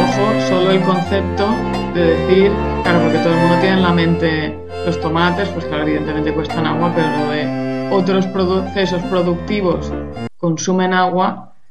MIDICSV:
0, 0, Header, 1, 5, 480
1, 0, Start_track
1, 0, Key_signature, -1, "major"
1, 0, Tempo, 458716
1, 120, Time_signature, 2, 2, 24, 8
1, 4920, Tempo, 448766
1, 7320, Tempo, 468750
1, 8760, Tempo, 447761
1, 10820, End_track
2, 0, Start_track
2, 0, Title_t, "Violin"
2, 0, Program_c, 0, 40
2, 0, Note_on_c, 0, 79, 114
2, 122, Note_on_c, 0, 76, 107
2, 137, Note_off_c, 0, 79, 0
2, 729, Note_on_c, 0, 77, 89
2, 744, Note_off_c, 0, 76, 0
2, 844, Note_on_c, 0, 81, 99
2, 860, Note_off_c, 0, 77, 0
2, 971, Note_off_c, 0, 81, 0
2, 982, Note_on_c, 0, 79, 83
2, 1094, Note_off_c, 0, 79, 0
2, 1100, Note_on_c, 0, 77, 89
2, 1184, Note_off_c, 0, 77, 0
2, 1427, Note_on_c, 0, 79, 85
2, 1572, Note_off_c, 0, 79, 0
2, 1578, Note_on_c, 0, 81, 92
2, 1662, Note_off_c, 0, 81, 0
2, 1816, Note_on_c, 0, 77, 99
2, 1899, Note_off_c, 0, 77, 0
2, 2060, Note_on_c, 0, 72, 90
2, 2744, Note_off_c, 0, 72, 0
2, 2979, Note_on_c, 0, 77, 103
2, 3062, Note_off_c, 0, 77, 0
2, 3291, Note_on_c, 0, 79, 93
2, 3445, Note_off_c, 0, 79, 0
2, 3451, Note_on_c, 0, 81, 98
2, 3777, Note_on_c, 0, 79, 86
2, 3793, Note_off_c, 0, 81, 0
2, 3925, Note_off_c, 0, 79, 0
2, 3931, Note_on_c, 0, 77, 72
2, 4415, Note_off_c, 0, 77, 0
2, 4922, Note_on_c, 0, 77, 71
2, 5221, Note_off_c, 0, 77, 0
2, 5260, Note_on_c, 0, 79, 63
2, 5321, Note_off_c, 0, 79, 0
2, 5407, Note_on_c, 0, 81, 76
2, 5640, Note_on_c, 0, 77, 74
2, 5656, Note_off_c, 0, 81, 0
2, 5882, Note_off_c, 0, 77, 0
2, 5895, Note_on_c, 0, 72, 70
2, 6593, Note_off_c, 0, 72, 0
2, 6837, Note_on_c, 0, 77, 92
2, 6922, Note_off_c, 0, 77, 0
2, 7165, Note_on_c, 0, 79, 74
2, 7306, Note_off_c, 0, 79, 0
2, 7312, Note_on_c, 0, 81, 94
2, 7557, Note_on_c, 0, 79, 80
2, 7573, Note_off_c, 0, 81, 0
2, 7783, Note_off_c, 0, 79, 0
2, 7789, Note_on_c, 0, 76, 75
2, 8397, Note_on_c, 0, 77, 60
2, 8413, Note_off_c, 0, 76, 0
2, 8519, Note_on_c, 0, 79, 63
2, 8535, Note_off_c, 0, 77, 0
2, 8649, Note_on_c, 0, 76, 58
2, 8665, Note_off_c, 0, 79, 0
2, 8767, Note_on_c, 0, 77, 67
2, 8783, Note_off_c, 0, 76, 0
2, 9087, Note_on_c, 0, 79, 62
2, 9103, Note_off_c, 0, 77, 0
2, 9245, Note_off_c, 0, 79, 0
2, 9251, Note_on_c, 0, 81, 71
2, 9475, Note_off_c, 0, 81, 0
2, 9481, Note_on_c, 0, 77, 69
2, 9733, Note_on_c, 0, 72, 65
2, 9749, Note_off_c, 0, 77, 0
2, 10443, Note_off_c, 0, 72, 0
2, 10673, Note_on_c, 0, 77, 69
2, 10820, Note_off_c, 0, 77, 0
2, 10820, End_track
3, 0, Start_track
3, 0, Title_t, "Violin"
3, 0, Program_c, 1, 40
3, 0, Note_on_c, 1, 67, 89
3, 105, Note_off_c, 1, 67, 0
3, 117, Note_on_c, 1, 72, 83
3, 835, Note_off_c, 1, 72, 0
3, 1094, Note_on_c, 1, 69, 80
3, 2010, Note_off_c, 1, 69, 0
3, 2040, Note_on_c, 1, 67, 79
3, 2518, Note_on_c, 1, 69, 86
3, 2533, Note_off_c, 1, 67, 0
3, 2986, Note_on_c, 1, 74, 100
3, 3002, Note_off_c, 1, 69, 0
3, 3447, Note_off_c, 1, 74, 0
3, 3454, Note_on_c, 1, 72, 83
3, 3952, Note_on_c, 1, 69, 67
3, 3968, Note_off_c, 1, 72, 0
3, 4680, Note_off_c, 1, 69, 0
3, 4913, Note_on_c, 1, 72, 53
3, 5364, Note_off_c, 1, 72, 0
3, 5401, Note_on_c, 1, 74, 52
3, 5873, Note_off_c, 1, 74, 0
3, 5890, Note_on_c, 1, 72, 56
3, 6388, Note_on_c, 1, 69, 57
3, 6404, Note_off_c, 1, 72, 0
3, 6845, Note_off_c, 1, 69, 0
3, 6851, Note_on_c, 1, 70, 66
3, 7083, Note_on_c, 1, 69, 59
3, 7099, Note_off_c, 1, 70, 0
3, 7323, Note_on_c, 1, 67, 61
3, 7339, Note_off_c, 1, 69, 0
3, 7789, Note_off_c, 1, 67, 0
3, 7795, Note_on_c, 1, 67, 53
3, 8535, Note_off_c, 1, 67, 0
3, 9002, Note_on_c, 1, 69, 39
3, 9080, Note_off_c, 1, 69, 0
3, 9486, Note_on_c, 1, 69, 43
3, 9562, Note_off_c, 1, 69, 0
3, 9974, Note_on_c, 1, 67, 49
3, 10047, Note_off_c, 1, 67, 0
3, 10431, Note_on_c, 1, 65, 45
3, 10509, Note_off_c, 1, 65, 0
3, 10820, End_track
4, 0, Start_track
4, 0, Title_t, "Viola"
4, 0, Program_c, 2, 41
4, 0, Note_on_c, 2, 62, 82
4, 114, Note_off_c, 2, 62, 0
4, 123, Note_on_c, 2, 60, 67
4, 867, Note_off_c, 2, 60, 0
4, 1092, Note_on_c, 2, 65, 61
4, 1541, Note_off_c, 2, 65, 0
4, 1578, Note_on_c, 2, 65, 70
4, 2048, Note_on_c, 2, 67, 71
4, 2064, Note_off_c, 2, 65, 0
4, 2283, Note_off_c, 2, 67, 0
4, 2289, Note_on_c, 2, 67, 82
4, 2524, Note_on_c, 2, 65, 74
4, 2540, Note_off_c, 2, 67, 0
4, 2976, Note_off_c, 2, 65, 0
4, 2982, Note_on_c, 2, 62, 72
4, 3422, Note_off_c, 2, 62, 0
4, 3462, Note_on_c, 2, 64, 78
4, 3954, Note_on_c, 2, 69, 63
4, 3970, Note_off_c, 2, 64, 0
4, 4711, Note_off_c, 2, 69, 0
4, 4924, Note_on_c, 2, 69, 50
4, 5410, Note_on_c, 2, 65, 53
4, 5426, Note_off_c, 2, 69, 0
4, 5888, Note_on_c, 2, 67, 49
4, 5904, Note_off_c, 2, 65, 0
4, 6362, Note_on_c, 2, 69, 56
4, 6378, Note_off_c, 2, 67, 0
4, 6837, Note_off_c, 2, 69, 0
4, 6845, Note_on_c, 2, 62, 58
4, 7288, Note_off_c, 2, 62, 0
4, 7312, Note_on_c, 2, 62, 63
4, 7780, Note_off_c, 2, 62, 0
4, 7796, Note_on_c, 2, 60, 54
4, 8535, Note_off_c, 2, 60, 0
4, 9011, Note_on_c, 2, 60, 44
4, 9087, Note_off_c, 2, 60, 0
4, 9485, Note_on_c, 2, 60, 48
4, 9561, Note_off_c, 2, 60, 0
4, 9963, Note_on_c, 2, 60, 49
4, 10038, Note_off_c, 2, 60, 0
4, 10443, Note_on_c, 2, 62, 54
4, 10519, Note_off_c, 2, 62, 0
4, 10820, End_track
5, 0, Start_track
5, 0, Title_t, "Cello"
5, 0, Program_c, 3, 42
5, 0, Note_on_c, 3, 47, 87
5, 129, Note_on_c, 3, 48, 77
5, 144, Note_off_c, 3, 47, 0
5, 606, Note_off_c, 3, 48, 0
5, 613, Note_on_c, 3, 52, 67
5, 1090, Note_off_c, 3, 52, 0
5, 1105, Note_on_c, 3, 41, 75
5, 1572, Note_off_c, 3, 41, 0
5, 1582, Note_on_c, 3, 36, 71
5, 2046, Note_off_c, 3, 36, 0
5, 2063, Note_on_c, 3, 40, 77
5, 2518, Note_off_c, 3, 40, 0
5, 2527, Note_on_c, 3, 38, 82
5, 2979, Note_off_c, 3, 38, 0
5, 2992, Note_on_c, 3, 46, 81
5, 3427, Note_off_c, 3, 46, 0
5, 3456, Note_on_c, 3, 48, 71
5, 3944, Note_on_c, 3, 41, 61
5, 3960, Note_off_c, 3, 48, 0
5, 4706, Note_off_c, 3, 41, 0
5, 4929, Note_on_c, 3, 41, 54
5, 5895, Note_on_c, 3, 40, 58
5, 5911, Note_off_c, 3, 41, 0
5, 6371, Note_on_c, 3, 38, 59
5, 6387, Note_off_c, 3, 40, 0
5, 6839, Note_off_c, 3, 38, 0
5, 6845, Note_on_c, 3, 46, 66
5, 7321, Note_on_c, 3, 47, 63
5, 7337, Note_off_c, 3, 46, 0
5, 7784, Note_off_c, 3, 47, 0
5, 7790, Note_on_c, 3, 48, 52
5, 8532, Note_off_c, 3, 48, 0
5, 8764, Note_on_c, 3, 41, 54
5, 9167, Note_off_c, 3, 41, 0
5, 9258, Note_on_c, 3, 36, 51
5, 9650, Note_off_c, 3, 36, 0
5, 9728, Note_on_c, 3, 40, 59
5, 10120, Note_off_c, 3, 40, 0
5, 10200, Note_on_c, 3, 38, 58
5, 10599, Note_off_c, 3, 38, 0
5, 10685, Note_on_c, 3, 46, 62
5, 10820, Note_off_c, 3, 46, 0
5, 10820, End_track
0, 0, End_of_file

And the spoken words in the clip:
ojo, solo el concepto de decir, claro, porque todo el mundo tiene en la mente los tomates, pues claro, evidentemente cuestan agua, pero lo de otros procesos productivos consumen agua,